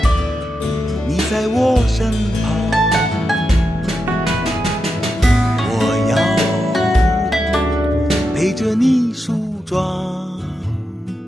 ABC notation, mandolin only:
X:1
M:3/4
L:1/8
Q:"Swing" 1/4=104
K:A
V:1 name="Mandolin"
d4 z2 | z3 a f g- | g4- g z | B, C C E2 F- |
F E D3 z |]